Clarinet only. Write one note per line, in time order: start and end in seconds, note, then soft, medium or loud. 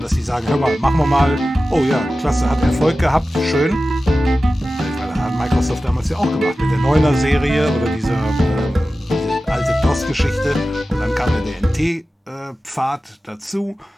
0.67 0.74 A4 medium
0.84 1.01 E4 medium
1.03 1.22 E4 medium
1.20 1.38 D4 medium
1.39 1.55 C4 medium
1.56 1.73 B3 medium
1.74 1.93 C4 medium
1.91 2.10 D4 medium
2.09 2.27 B3 medium
2.27 2.78 B3 medium
3.54 3.70 A4 medium
3.72 3.88 E4 medium
3.90 3.98 E4 medium
4.08 4.25 D4 medium
4.26 4.34 C4 medium
4.43 4.51 B3 medium
4.62 4.82 C4 medium
4.80 5.00 D4 medium
4.99 5.16 B3 medium
5.16 5.66 B3 medium
6.42 6.50 A4 medium
6.58 6.76 E4 medium
6.77 6.95 E4 medium
6.94 7.13 D4 medium
7.12 7.30 C4 loud
7.30 7.48 B3 medium
7.49 7.83 A3 medium
7.85 7.93 C4 medium
8.04 8.23 C4 medium
8.22 8.42 D4 medium
8.41 8.67 C4 medium